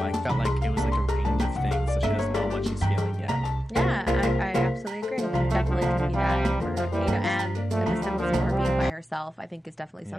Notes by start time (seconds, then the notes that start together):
Already playing: F2 G3 A3 D4 G5
0.13 A5, cowbell, high conga, maracas
0.29 C2 B5, cowbell, low conga, low agogo, claves, maracas
0.45 C6, cowbell, high conga, low agogo, maracas
0.61 F5, high conga, maracas
0.76 C2 G3 A3 D4 A5, cowbell, high conga, low timbale, low agogo, claves, maracas
0.92 C6, cowbell, maracas
1.08 A#5, cowbell, high conga, low agogo, maracas
1.24 F3 A#3 D4 A5, high conga, low agogo, maracas
1.40 G5, cowbell, high conga, low agogo, claves, maracas
1.55 C2 F#5, cowbell, maracas
1.71 F5, cowbell, high conga, low agogo, maracas
1.87 D5, high conga, maracas
2.03 G1 E5, cowbell, high conga, low timbale, low agogo, claves, maracas
2.19 C#5, cowbell, high conga, low agogo, maracas
2.34 A3 A#3 F4 D5, cowbell, low agogo, claves, maracas
2.50 G4, high conga, low agogo, maracas
2.66 cowbell, high conga, maracas
2.81 G2 G5, cowbell, low conga, low agogo, claves, maracas
2.98 cowbell, high conga, low conga, low agogo, maracas
3.14 high conga, maracas
3.28 C2 A#5, cowbell, high conga, low timbale, low agogo, claves, maracas
3.44 A5, cowbell, high conga, maracas
3.75 C2 A#4 C5 F5, cowbell, high conga, high timbale, claves, maracas
4.06 C2 A#4 C5 F5, cowbell, high conga, high timbale, claves, maracas
4.22 C2 A#4 C5 F5, cowbell, high conga, high timbale, claves, maracas
4.54 C2 A#4 C5 F5, cowbell, high conga, high timbale, claves, maracas
4.87 high conga, low agogo, claves, maracas
5.02 A3 A4 C5, high conga, low agogo, maracas
5.18 D3 F3 A3 A4 C5, high conga, maracas
5.33 C2 F3 F4 F5, low conga, low agogo, claves, maracas
5.50 F3 A3, high conga, low agogo, maracas
5.65 D3 F3 A3 A4 C5, high conga, maracas
5.81 C2 F3 F4 F5, high conga, low timbale, low agogo, claves, maracas
5.97 D3 F3, high conga, maracas
6.13 C3 F3 G3 F4 F5, high conga, low agogo, maracas
6.28 F3 F4 F5, high conga, low agogo, maracas
6.44 high conga, low agogo, claves, maracas
6.60 F2 D3 F3 A#3 A#4 C5, maracas
6.76 C3 F3 F4 F5, high conga, low agogo, maracas
6.92 E3 G3 A#3 A#4 C5, high conga, maracas
7.07 G2, high conga, low timbale, low agogo, claves, maracas
7.24 F3 F4 F5, high conga, low agogo, maracas
7.39 high conga, low agogo, claves, maracas
7.55 A#3 A#4 D5, high conga, low agogo, maracas
7.71 F3 A3 A#3 A#4 D5, high conga, maracas
7.86 D2 F3 F4 F5, low conga, low agogo, claves, maracas
8.02 D3 G3, high conga, low agogo, maracas
8.18 D3 F3 A#3 A#4 D5, high conga, maracas
8.32 C2 F3 F4 F5, high conga, low timbale, low agogo, claves, maracas
8.49 G3 C4, maracas
8.65 F3 F4 F5, high conga, low agogo, maracas
8.80 C3 F3 F4 F5, high conga, low agogo, maracas